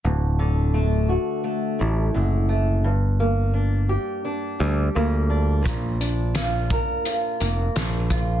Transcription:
<<
  \new Staff \with { instrumentName = "Steel-string acoustic guitar" } { \time 4/4 \key g \major \tempo 4 = 86 d,8 d8 a8 fis'8 a8 a,8 d8 a8 | g,8 bes8 d'8 g'8 d'8 g8 bes8 d'8 | bes,8 d'8 f'8 bes'8 f'8 bes8 d'8 f'8 | }
  \new Staff \with { instrumentName = "Picked electric bass" } { \clef bass \time 4/4 \key g \major d,,2 r8 a,,8 fis,,4 | g,,2 r8 d,8 d,4 | bes,,2 r8 f,,8 bes,,4 | }
  \new DrumStaff \with { instrumentName = "Drums" } \drummode { \time 4/4 r4 r4 r4 r4 | r4 r4 r4 r4 | <hh bd>8 hh8 <hh sn>8 <hh bd>8 hh8 hh8 <hh sn>8 <hh bd>8 | }
>>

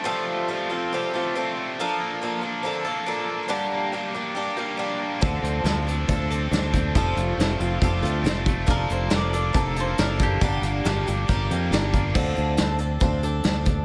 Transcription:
<<
  \new Staff \with { instrumentName = "Mandolin" } { \time 4/4 \key d \minor \tempo 4 = 139 r1 | r1 | r1 | r1 |
r1 | bes'8 c''8 d''4. c''8 bes'8 g'8~ | g'8 r2. r8 | r1 | }
  \new Staff \with { instrumentName = "Twelve-string acoustic guitar" } { \time 4/4 \key d \minor <f g c' f' a'>4 <g c' f' a'>8 <c' f' a'>8 <g c' f' a'>8 <c' f' a'>8 <g c' f' a'>4 | <f bes d' a'>4 <f bes d' a'>8 <bes d' a'>8 <f bes d' a'>8 <bes d' a'>8 <f bes d' a'>4 | <g, d g bes d' g'>4 <g bes d' g'>8 <g bes d' g'>8 <g bes d' g'>8 <g bes d' g'>8 <g bes d' g'>4 | <d f c' d' a'>4 <f c' d' a'>8 <c' d' a'>8 <f c' d' a'>8 <c' d' a'>8 <f c' d' a'>4 |
<f g c' f' a'>4 <g c' f' a'>8 <c' f' a'>8 <g c' f' a'>8 <c' f' a'>8 <g c' f' a'>4 | <f bes d' a'>4 <f bes d' a'>8 <bes d' a'>8 <f bes d' a'>8 <bes d' a'>8 <f bes d' a'>4 | <g, d g bes d' g'>4 <g bes d' g'>8 <g bes d' g'>8 <g bes d' g'>8 <g bes d' g'>8 <g bes d' g'>4 | <d f c' d' a'>4 <f c' d' a'>8 <c' d' a'>8 <f c' d' a'>8 <c' d' a'>8 <f c' d' a'>4 | }
  \new Staff \with { instrumentName = "Overdriven electric guitar" } { \time 4/4 \key d \minor f8 a8 f8 c'8 g'8 a8 c'8 a8 | f8 bes8 f8 d'8 a'8 bes8 d'8 bes8 | g,8 bes8 g8 d'8 g'8 bes8 d'8 bes8 | d8 c'8 f8 d'8 a'8 c'8 d'8 c'8 |
f8 a8 f8 c'8 g'8 a8 c'8 a8 | f8 bes8 f8 d'8 a'8 bes8 d'8 bes8 | g,8 bes8 g8 d'8 g'8 bes8 d'8 bes8 | r1 | }
  \new Staff \with { instrumentName = "Fingered electric bass" } { \clef bass \time 4/4 \key d \minor r1 | r1 | r1 | d,8 d,8 d,4 d,4 d,4 |
f,,8 f,,8 f,,8 f,,8 f,,8 d,8 f,,4 | f,,8 f,,8 f,,4 f,,4 fis,,4 | g,,8 g,,8 g,,8 g,,8 g,,8 f,8 g,,4 | d,8 d,8 d,4 d,4 d,4 | }
  \new DrumStaff \with { instrumentName = "Drums" } \drummode { \time 4/4 r4 r4 r4 r4 | r4 r4 r4 r4 | r4 r4 r4 r4 | <hh bd>8 hh8 <hh sn>8 hh8 <hh bd>8 hh8 <hh sn>8 <hh bd>8 |
<hh bd>8 hh8 <hh sn>8 hh8 <hh bd>8 hh8 <hh sn>8 <hh bd>8 | <hh bd>8 hh8 <hh sn>8 hh8 <hh bd>8 hh8 <hh sn>8 <hh bd>8 | <hh bd>8 hh8 <hh sn>8 hh8 <hh bd>8 hh8 <hh sn>8 <hh bd>8 | <cymc bd>8 hh8 <hh sn>8 hh8 <hh bd>8 hh8 <hh sn>8 <hh bd>8 | }
>>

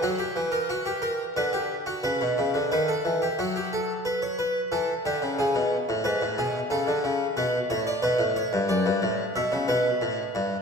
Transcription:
<<
  \new Staff \with { instrumentName = "Harpsichord" } { \time 4/4 \key b \phrygian \tempo 4 = 90 fis'16 g'8 ais'16 fis'16 g'16 ais'8 b'16 g'8 fis'16 b'4 | b'16 a'8 g'16 fis'16 g'16 a'8 b'16 cis''16 b'8 a'8 g'8 | gis'4 b'8 gis'8 a'4 b'8 cis''16 d''16 | b'8 cis''8 d''4 e''8 b'4. | }
  \new Staff \with { instrumentName = "Harpsichord" } { \clef bass \time 4/4 \key b \phrygian fis8 e4. d4 cis16 b,16 cis16 d16 | dis8 e8 fis2 e8 d16 cis16 | cis16 b,8 a,16 gis,16 a,16 b,8 cis16 d16 cis8 b,8 a,8 | b,16 a,8 g,16 fis,16 g,16 a,8 b,16 cis16 b,8 a,8 g,8 | }
>>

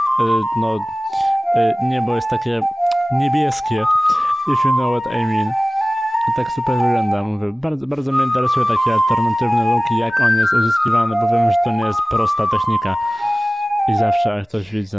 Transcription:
\new Staff \with { instrumentName = "Flute" } { \time 6/8 \key bes \major \tempo 4. = 59 c'''8 bes''8 a''8 g''8 f''8 g''8 | a''8. g''16 f''8 g''8. a''16 ees'''8 | d'''8 c'''8 bes''8 a''8 g''8 a''8 | bes''8. a''16 g''8 r4. |
\key ees \major ees'''8 d'''8 c'''8 bes''8 aes''8 bes''8 | g'''8 f'''8 ees'''8 f''8. aes''16 ees'''8 | d'''8 c'''8 bes''8 aes''8. g''16 f''8 | }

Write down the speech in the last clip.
y, no y, niebo jest takie niebieskie, if you know what I mean. Tak super wygląda, mówię. Bardzo, bardzo mnie interesuje takie alternatywne looki, jak on jest uzyskiwany, bo wiem, że to nie jest prosta technika. I zawsze jak coś widzę.